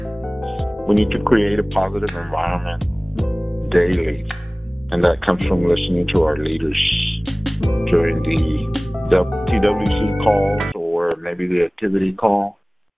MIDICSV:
0, 0, Header, 1, 6, 480
1, 0, Start_track
1, 0, Tempo, 740741
1, 627, Time_signature, 6, 3, 24, 8
1, 6946, End_track
2, 0, Start_track
2, 0, Title_t, "Reed electric piano"
2, 0, Program_c, 0, 4
2, 0, Control_c, 0, 64, 127
2, 0, Note_on_c, 0, 57, 63
2, 0, Note_on_c, 0, 64, 47
2, 0, Note_on_c, 0, 67, 50
2, 0, Note_on_c, 0, 71, 55
2, 0, Note_on_c, 0, 72, 55
2, 32, Note_on_c, 0, 76, 47
2, 36, Note_off_c, 0, 67, 0
2, 36, Note_on_c, 0, 67, 45
2, 144, Note_off_c, 0, 76, 0
2, 146, Note_off_c, 0, 67, 0
2, 153, Note_on_c, 0, 78, 62
2, 157, Note_on_c, 0, 69, 50
2, 264, Note_off_c, 0, 78, 0
2, 267, Note_off_c, 0, 69, 0
2, 274, Note_on_c, 0, 79, 57
2, 278, Note_off_c, 0, 71, 0
2, 278, Note_on_c, 0, 71, 51
2, 385, Note_off_c, 0, 79, 0
2, 387, Note_off_c, 0, 71, 0
2, 392, Note_on_c, 0, 76, 51
2, 396, Note_on_c, 0, 67, 42
2, 504, Note_off_c, 0, 76, 0
2, 506, Note_off_c, 0, 67, 0
2, 509, Note_off_c, 0, 72, 0
2, 509, Note_on_c, 0, 72, 48
2, 513, Note_off_c, 0, 64, 0
2, 513, Note_on_c, 0, 64, 45
2, 593, Note_off_c, 0, 57, 0
2, 605, Note_on_c, 0, 55, 58
2, 617, Note_on_c, 0, 62, 51
2, 630, Note_on_c, 0, 66, 57
2, 637, Control_c, 0, 64, 0
2, 642, Note_on_c, 0, 69, 51
2, 652, Note_on_c, 0, 71, 66
2, 736, Note_off_c, 0, 72, 0
2, 738, Note_off_c, 0, 64, 0
2, 757, Control_c, 0, 64, 127
2, 2030, Note_off_c, 0, 55, 0
2, 2036, Note_off_c, 0, 62, 0
2, 2043, Note_off_c, 0, 66, 0
2, 2046, Note_on_c, 0, 57, 61
2, 2049, Note_off_c, 0, 69, 0
2, 2054, Note_off_c, 0, 71, 0
2, 2058, Note_on_c, 0, 64, 63
2, 2069, Note_on_c, 0, 67, 55
2, 2077, Control_c, 0, 64, 0
2, 2081, Note_on_c, 0, 71, 61
2, 2096, Note_on_c, 0, 72, 74
2, 2174, Control_c, 0, 64, 127
2, 3470, Note_off_c, 0, 57, 0
2, 3477, Note_off_c, 0, 64, 0
2, 3482, Note_off_c, 0, 67, 0
2, 3488, Note_off_c, 0, 71, 0
2, 3488, Note_on_c, 0, 55, 58
2, 3496, Note_off_c, 0, 72, 0
2, 3501, Note_on_c, 0, 62, 59
2, 3512, Note_on_c, 0, 66, 56
2, 3515, Control_c, 0, 64, 0
2, 3525, Note_on_c, 0, 69, 58
2, 3537, Note_on_c, 0, 71, 69
2, 3624, Control_c, 0, 64, 127
2, 4912, Note_off_c, 0, 55, 0
2, 4918, Note_off_c, 0, 62, 0
2, 4924, Note_off_c, 0, 66, 0
2, 4929, Note_on_c, 0, 57, 77
2, 4930, Note_off_c, 0, 69, 0
2, 4936, Note_off_c, 0, 71, 0
2, 4940, Note_on_c, 0, 64, 69
2, 4953, Note_on_c, 0, 67, 71
2, 4956, Control_c, 0, 64, 0
2, 4965, Note_on_c, 0, 71, 66
2, 4978, Note_on_c, 0, 72, 81
2, 5071, Control_c, 0, 64, 127
2, 5656, Note_off_c, 0, 67, 0
2, 5662, Note_off_c, 0, 71, 0
2, 5669, Note_off_c, 0, 72, 0
2, 5796, Note_on_c, 0, 76, 62
2, 5800, Note_on_c, 0, 67, 50
2, 6020, Note_off_c, 0, 76, 0
2, 6022, Note_off_c, 0, 67, 0
2, 6039, Note_on_c, 0, 78, 77
2, 6044, Note_on_c, 0, 69, 67
2, 6148, Note_off_c, 0, 78, 0
2, 6150, Note_off_c, 0, 69, 0
2, 6159, Note_on_c, 0, 79, 73
2, 6163, Note_on_c, 0, 71, 55
2, 6268, Note_off_c, 0, 79, 0
2, 6270, Note_off_c, 0, 71, 0
2, 6280, Note_on_c, 0, 81, 66
2, 6283, Note_on_c, 0, 72, 54
2, 6352, Note_off_c, 0, 57, 0
2, 6358, Note_off_c, 0, 64, 0
2, 6373, Note_on_c, 0, 55, 72
2, 6387, Note_on_c, 0, 62, 70
2, 6395, Control_c, 0, 64, 0
2, 6398, Note_on_c, 0, 78, 65
2, 6411, Note_on_c, 0, 69, 68
2, 6422, Note_on_c, 0, 71, 85
2, 6498, Control_c, 0, 64, 127
2, 6502, Note_off_c, 0, 81, 0
2, 6504, Note_off_c, 0, 72, 0
2, 6946, Note_off_c, 0, 55, 0
2, 6946, Note_off_c, 0, 62, 0
2, 6946, Note_off_c, 0, 69, 0
2, 6946, Note_off_c, 0, 71, 0
2, 6946, Note_off_c, 0, 78, 0
2, 6946, End_track
3, 0, Start_track
3, 0, Title_t, "Clean electric guitar"
3, 0, Program_c, 1, 27
3, 6870, Note_on_c, 1, 64, 66
3, 6873, Note_on_c, 1, 55, 59
3, 6946, Note_off_c, 1, 55, 0
3, 6946, Note_off_c, 1, 64, 0
3, 6946, End_track
4, 0, Start_track
4, 0, Title_t, "Tonewheel organ"
4, 0, Program_c, 2, 16
4, 4944, Note_on_c, 2, 47, 65
4, 4945, Note_on_c, 2, 67, 70
4, 4947, Note_on_c, 2, 48, 68
4, 6371, Note_off_c, 2, 47, 0
4, 6372, Note_off_c, 2, 48, 0
4, 6372, Note_off_c, 2, 67, 0
4, 6389, Note_on_c, 2, 47, 71
4, 6390, Note_on_c, 2, 57, 61
4, 6393, Note_on_c, 2, 78, 74
4, 6946, Note_off_c, 2, 47, 0
4, 6946, Note_off_c, 2, 57, 0
4, 6946, Note_off_c, 2, 78, 0
4, 6946, End_track
5, 0, Start_track
5, 0, Title_t, "Fretless electric bass"
5, 0, Program_c, 3, 35
5, 0, Note_on_c, 3, 33, 71
5, 158, Note_off_c, 3, 33, 0
5, 158, Note_on_c, 3, 36, 73
5, 388, Note_off_c, 3, 36, 0
5, 388, Note_on_c, 3, 30, 76
5, 604, Note_off_c, 3, 30, 0
5, 634, Note_on_c, 3, 31, 74
5, 1565, Note_off_c, 3, 31, 0
5, 1597, Note_on_c, 3, 33, 75
5, 1809, Note_off_c, 3, 33, 0
5, 1829, Note_on_c, 3, 32, 69
5, 2044, Note_off_c, 3, 32, 0
5, 2072, Note_on_c, 3, 33, 80
5, 3040, Note_off_c, 3, 33, 0
5, 3040, Note_on_c, 3, 36, 77
5, 3268, Note_off_c, 3, 36, 0
5, 3268, Note_on_c, 3, 30, 77
5, 3484, Note_off_c, 3, 30, 0
5, 3513, Note_on_c, 3, 31, 77
5, 4444, Note_off_c, 3, 31, 0
5, 4480, Note_on_c, 3, 33, 77
5, 4690, Note_off_c, 3, 33, 0
5, 4723, Note_on_c, 3, 32, 72
5, 4932, Note_off_c, 3, 32, 0
5, 4952, Note_on_c, 3, 33, 89
5, 5923, Note_off_c, 3, 33, 0
5, 5923, Note_on_c, 3, 36, 90
5, 6151, Note_off_c, 3, 36, 0
5, 6151, Note_on_c, 3, 30, 95
5, 6365, Note_off_c, 3, 30, 0
5, 6395, Note_on_c, 3, 31, 92
5, 6946, Note_off_c, 3, 31, 0
5, 6946, End_track
6, 0, Start_track
6, 0, Title_t, "Drums"
6, 382, Note_on_c, 9, 42, 45
6, 384, Note_on_c, 9, 36, 62
6, 447, Note_off_c, 9, 42, 0
6, 448, Note_off_c, 9, 36, 0
6, 629, Note_on_c, 9, 36, 88
6, 630, Note_on_c, 9, 42, 69
6, 693, Note_off_c, 9, 36, 0
6, 695, Note_off_c, 9, 42, 0
6, 1110, Note_on_c, 9, 42, 62
6, 1175, Note_off_c, 9, 42, 0
6, 1343, Note_on_c, 9, 42, 55
6, 1352, Note_on_c, 9, 26, 92
6, 1408, Note_off_c, 9, 42, 0
6, 1416, Note_off_c, 9, 26, 0
6, 1821, Note_on_c, 9, 42, 42
6, 1823, Note_on_c, 9, 36, 73
6, 1886, Note_off_c, 9, 42, 0
6, 1888, Note_off_c, 9, 36, 0
6, 2065, Note_on_c, 9, 42, 63
6, 2067, Note_on_c, 9, 36, 104
6, 2130, Note_off_c, 9, 42, 0
6, 2132, Note_off_c, 9, 36, 0
6, 2543, Note_on_c, 9, 36, 69
6, 2548, Note_on_c, 9, 42, 64
6, 2607, Note_off_c, 9, 36, 0
6, 2613, Note_off_c, 9, 42, 0
6, 2782, Note_on_c, 9, 42, 60
6, 2791, Note_on_c, 9, 26, 88
6, 2847, Note_off_c, 9, 42, 0
6, 2855, Note_off_c, 9, 26, 0
6, 3260, Note_on_c, 9, 42, 45
6, 3262, Note_on_c, 9, 36, 75
6, 3325, Note_off_c, 9, 42, 0
6, 3327, Note_off_c, 9, 36, 0
6, 3506, Note_on_c, 9, 36, 99
6, 3508, Note_on_c, 9, 42, 65
6, 3571, Note_off_c, 9, 36, 0
6, 3572, Note_off_c, 9, 42, 0
6, 3982, Note_on_c, 9, 36, 76
6, 3988, Note_on_c, 9, 42, 66
6, 4047, Note_off_c, 9, 36, 0
6, 4053, Note_off_c, 9, 42, 0
6, 4223, Note_on_c, 9, 42, 56
6, 4288, Note_off_c, 9, 42, 0
6, 4702, Note_on_c, 9, 42, 45
6, 4713, Note_on_c, 9, 38, 71
6, 4766, Note_off_c, 9, 42, 0
6, 4778, Note_off_c, 9, 38, 0
6, 4834, Note_on_c, 9, 38, 74
6, 4899, Note_off_c, 9, 38, 0
6, 4945, Note_on_c, 9, 42, 74
6, 4947, Note_on_c, 9, 36, 112
6, 5010, Note_off_c, 9, 42, 0
6, 5012, Note_off_c, 9, 36, 0
6, 5424, Note_on_c, 9, 36, 91
6, 5432, Note_on_c, 9, 42, 78
6, 5489, Note_off_c, 9, 36, 0
6, 5497, Note_off_c, 9, 42, 0
6, 5665, Note_on_c, 9, 42, 68
6, 5674, Note_on_c, 9, 38, 124
6, 5730, Note_off_c, 9, 42, 0
6, 5738, Note_off_c, 9, 38, 0
6, 6143, Note_on_c, 9, 42, 52
6, 6144, Note_on_c, 9, 36, 82
6, 6208, Note_off_c, 9, 42, 0
6, 6209, Note_off_c, 9, 36, 0
6, 6389, Note_on_c, 9, 36, 116
6, 6389, Note_on_c, 9, 42, 81
6, 6453, Note_off_c, 9, 42, 0
6, 6454, Note_off_c, 9, 36, 0
6, 6873, Note_on_c, 9, 42, 84
6, 6937, Note_off_c, 9, 42, 0
6, 6946, End_track
0, 0, End_of_file